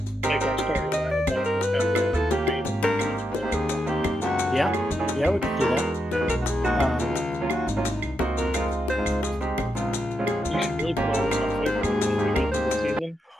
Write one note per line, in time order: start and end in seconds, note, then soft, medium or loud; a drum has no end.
0.00 0.70 G#1 medium
0.06 high bongo soft
0.06 maracas soft
0.23 0.36 C4 medium
0.23 0.36 D#4 medium
0.23 0.36 G4 medium
0.23 0.36 A#4 loud
0.23 high bongo medium
0.23 claves medium
0.23 maracas medium
0.41 0.53 C4 loud
0.41 0.53 D#4 medium
0.41 0.53 G4 loud
0.41 0.54 A#4 loud
0.41 high bongo soft
0.41 maracas medium
0.58 1.06 C4 medium
0.58 1.07 D#4 medium
0.58 1.07 G4 medium
0.58 1.07 A#4 loud
0.58 high bongo medium
0.58 maracas medium
0.75 1.24 D#2 loud
0.75 claves medium
0.75 maracas soft
0.92 1.09 D#5 loud
0.92 high bongo medium
0.92 maracas medium
1.10 1.30 D5 loud
1.10 high bongo soft
1.27 2.08 G2 medium
1.27 1.45 C5 loud
1.27 high bongo soft
1.27 low bongo medium
1.27 claves medium
1.27 maracas medium
1.36 1.62 C4 medium
1.36 1.62 D#4 medium
1.36 1.62 G4 medium
1.36 1.62 A#4 medium
1.44 1.65 A#4 loud
1.44 high bongo soft
1.44 maracas soft
1.61 2.14 B4 loud
1.61 high bongo medium
1.61 maracas medium
1.79 1.91 B3 medium
1.79 1.91 E4 medium
1.79 1.92 F4 medium
1.79 1.92 A4 medium
1.79 high bongo soft
1.79 maracas medium
1.95 2.08 B3 medium
1.95 2.08 E4 medium
1.95 2.08 F4 medium
1.95 2.08 A4 medium
1.95 high bongo medium
1.95 claves medium
1.95 maracas medium
2.13 2.62 D#2 loud
2.13 2.31 B3 medium
2.13 2.31 E4 medium
2.13 2.29 F4 medium
2.13 2.31 A4 medium
2.13 2.34 A4 loud
2.13 maracas soft
2.30 2.86 A#3 medium
2.30 2.86 C#4 medium
2.30 2.86 F4 medium
2.30 2.87 G4 medium
2.30 2.66 G4 medium
2.30 high bongo medium
2.30 maracas medium
2.47 high bongo medium
2.47 claves medium
2.65 3.46 G#1 medium
2.65 low bongo medium
2.65 maracas medium
2.83 3.15 G2 loud
2.83 3.16 A#4 loud
2.83 low bongo medium
2.83 maracas soft
2.99 3.30 A#3 medium
2.99 3.30 C4 medium
2.99 3.31 D#4 medium
2.99 3.31 G4 medium
2.99 high bongo medium
2.99 claves medium
2.99 maracas medium
3.17 high bongo soft
3.17 maracas soft
3.31 3.37 G2 medium
3.31 3.37 B4 medium
3.31 high bongo medium
3.35 3.54 G#2 medium
3.35 3.56 C5 medium
3.35 maracas soft
3.42 3.73 A#3 medium
3.42 3.73 C4 medium
3.42 3.74 D#4 medium
3.42 3.74 G4 medium
3.52 4.00 D#2 medium
3.52 3.87 D#2 medium
3.52 3.89 G#4 loud
3.52 claves medium
3.52 maracas medium
3.69 high bongo medium
3.69 maracas medium
3.86 4.21 D#2 medium
3.86 4.11 A#3 medium
3.86 4.11 C4 medium
3.86 4.11 D#4 medium
3.86 4.11 G4 medium
3.86 4.22 G4 medium
3.86 high bongo soft
3.86 maracas soft
4.04 4.85 F#2 medium
4.04 high bongo medium
4.04 low bongo medium
4.04 claves medium
4.04 maracas soft
4.21 4.76 C#2 medium
4.21 4.39 A#3 medium
4.21 4.39 C4 medium
4.21 4.39 D#4 medium
4.21 4.76 F#4 loud
4.21 4.39 G4 medium
4.21 high bongo soft
4.21 maracas medium
4.39 high bongo medium
4.39 maracas medium
4.56 high bongo soft
4.56 maracas soft
4.65 4.89 A3 medium
4.65 4.89 C#4 medium
4.65 4.89 E4 medium
4.65 4.89 G#4 medium
4.74 4.93 E2 medium
4.74 4.93 G#4 medium
4.74 high bongo medium
4.74 claves medium
4.74 maracas soft
4.91 5.43 C2 medium
4.91 5.23 F2 medium
4.91 5.43 D#4 medium
4.91 high bongo soft
4.91 maracas medium
4.99 5.08 A3 medium
4.99 5.08 C#4 medium
4.99 5.08 E4 medium
4.99 5.08 G#4 medium
5.08 high bongo medium
5.08 maracas medium
5.25 5.41 F2 medium
5.25 high bongo soft
5.25 claves medium
5.25 maracas soft
5.42 6.23 E2 medium
5.42 5.66 A3 loud
5.42 5.66 C4 medium
5.42 5.67 D#4 medium
5.42 5.67 G4 loud
5.42 high bongo medium
5.42 low bongo medium
5.42 maracas soft
5.61 5.93 E2 medium
5.61 5.93 A#4 loud
5.61 maracas medium
5.77 6.07 G#3 medium
5.77 6.07 B3 medium
5.77 6.08 D#4 medium
5.77 6.08 F#4 medium
5.77 high bongo medium
5.77 claves medium
5.77 maracas medium
5.95 high bongo soft
5.95 maracas soft
6.11 6.28 G#2 medium
6.11 6.28 B4 medium
6.11 high bongo medium
6.11 maracas soft
6.21 6.51 G#3 medium
6.21 6.51 B3 medium
6.21 6.51 D#4 medium
6.21 6.51 F#4 medium
6.28 6.77 B1 medium
6.28 6.35 F#2 medium
6.28 6.35 A#4 medium
6.28 claves medium
6.28 maracas medium
6.42 6.49 D#2 medium
6.42 6.50 F#4 medium
6.46 6.64 E2 medium
6.46 6.64 G#4 medium
6.46 high bongo medium
6.46 maracas medium
6.64 6.97 D#2 medium
6.64 6.88 G#3 medium
6.64 6.88 B3 medium
6.64 6.88 D#4 medium
6.64 6.88 F#4 medium
6.64 6.96 F#4 medium
6.64 high bongo soft
6.64 maracas soft
6.80 7.62 D#2 medium
6.80 high bongo medium
6.80 low bongo medium
6.80 claves medium
6.80 maracas soft
6.98 7.52 C#2 medium
6.98 7.16 G#3 medium
6.98 7.16 B3 medium
6.98 7.16 D#4 medium
6.98 7.53 F4 medium
6.98 7.16 F#4 medium
6.98 high bongo soft
6.98 maracas medium
7.16 high bongo medium
7.16 maracas medium
7.33 high bongo soft
7.33 maracas soft
7.41 7.66 F#3 medium
7.41 7.66 A#3 medium
7.41 7.66 C#4 medium
7.41 7.66 F4 medium
7.50 7.70 D#2 medium
7.50 7.70 F#4 medium
7.50 high bongo medium
7.50 claves medium
7.50 maracas soft
7.67 7.99 G#1 medium
7.67 8.20 C2 medium
7.67 8.20 D#4 medium
7.67 high bongo soft
7.67 maracas medium
7.77 7.85 F#3 medium
7.77 7.85 A#3 medium
7.77 7.85 C#4 medium
7.77 7.86 F4 medium
7.85 high bongo medium
7.85 maracas medium
8.02 8.18 C2 medium
8.02 high bongo soft
8.02 claves medium
8.02 maracas soft
8.19 9.01 C#2 medium
8.19 8.44 A#3 medium
8.19 8.44 C4 medium
8.19 8.44 D#4 medium
8.19 8.44 F#4 medium
8.19 high bongo medium
8.19 low bongo medium
8.19 maracas soft
8.37 8.70 F2 medium
8.37 8.69 A#4 medium
8.37 maracas medium
8.54 8.85 G#3 medium
8.54 8.85 C4 medium
8.54 8.85 D#4 medium
8.54 8.85 F4 medium
8.54 high bongo medium
8.54 claves medium
8.54 maracas medium
8.71 high bongo soft
8.71 maracas soft
8.88 9.21 G#2 medium
8.88 9.22 C5 medium
8.88 high bongo medium
8.88 maracas soft
8.98 9.28 G#3 medium
8.98 9.28 C4 medium
8.98 9.28 D#4 medium
8.98 9.29 F4 medium
9.06 9.54 C#2 medium
9.06 claves medium
9.06 maracas medium
9.23 9.40 F2 medium
9.23 9.39 G#4 medium
9.23 high bongo medium
9.23 maracas medium
9.41 9.65 G#3 medium
9.41 9.65 C4 medium
9.41 9.65 D#4 medium
9.41 9.65 G4 medium
9.41 high bongo soft
9.41 maracas soft
9.58 10.39 A#1 medium
9.58 high bongo medium
9.58 low bongo medium
9.58 claves medium
9.58 maracas soft
9.75 10.24 C#2 medium
9.75 9.93 G#3 medium
9.75 9.93 C4 medium
9.75 9.93 D#4 medium
9.75 10.24 F4 medium
9.75 9.93 F4 medium
9.75 high bongo soft
9.75 maracas medium
9.93 high bongo medium
9.93 maracas medium
10.11 high bongo soft
10.11 maracas soft
10.19 10.43 G#3 medium
10.19 10.43 C4 medium
10.19 10.44 C#4 medium
10.19 10.44 F4 medium
10.27 10.44 F2 medium
10.27 10.45 G#4 medium
10.27 high bongo medium
10.27 claves medium
10.27 maracas soft
10.43 10.96 C#2 medium
10.43 10.77 D#2 medium
10.43 10.96 F4 medium
10.43 high bongo soft
10.43 maracas medium
10.53 10.62 G#3 medium
10.53 10.62 C4 medium
10.53 10.63 C#4 medium
10.53 10.63 F4 medium
10.62 high bongo medium
10.62 maracas medium
10.79 10.96 A#1 medium
10.79 high bongo soft
10.79 claves medium
10.79 maracas soft
10.97 11.78 G#1 medium
10.97 11.21 A#3 loud
10.97 11.22 C#4 medium
10.97 11.22 F4 medium
10.97 11.22 G4 loud
10.97 high bongo medium
10.97 low bongo medium
10.97 maracas soft
11.12 11.62 G2 medium
11.12 11.62 A#4 loud
11.12 maracas medium
11.31 11.62 A#3 medium
11.31 11.62 C4 medium
11.31 11.62 D#4 medium
11.31 11.62 G4 medium
11.31 high bongo medium
11.31 claves medium
11.31 maracas medium
11.49 high bongo soft
11.49 maracas soft
11.65 11.84 G#2 medium
11.65 11.84 C5 loud
11.65 high bongo medium
11.65 maracas soft
11.75 12.06 A#3 medium
11.75 12.06 C4 medium
11.75 12.06 D#4 medium
11.75 12.06 G4 medium
11.82 12.37 D#2 medium
11.82 12.32 G#2 loud
11.82 12.36 G#4 loud
11.82 claves medium
11.82 maracas medium
12.02 high bongo medium
12.02 maracas medium
12.18 12.43 A#3 medium
12.18 12.43 C4 medium
12.18 12.43 D#4 medium
12.18 12.43 G4 medium
12.18 high bongo soft
12.18 maracas soft
12.34 12.99 D2 medium
12.34 12.51 G2 medium
12.34 12.51 A#4 loud
12.34 high bongo medium
12.34 low bongo medium
12.34 claves medium
12.34 maracas soft
12.52 12.99 G#2 medium
12.52 12.71 A#3 medium
12.52 12.71 C4 medium
12.52 12.71 D#4 medium
12.52 12.71 G4 medium
12.52 12.99 C5 loud
12.52 high bongo soft
12.52 maracas medium
12.71 high bongo medium
12.71 maracas medium
12.88 high bongo soft
12.88 maracas soft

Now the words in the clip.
make our starting lineup after our debate of which player is better from each position. Yeah, yeah, we could do that. Um, you should really put all this on paper, and then as we go through the season,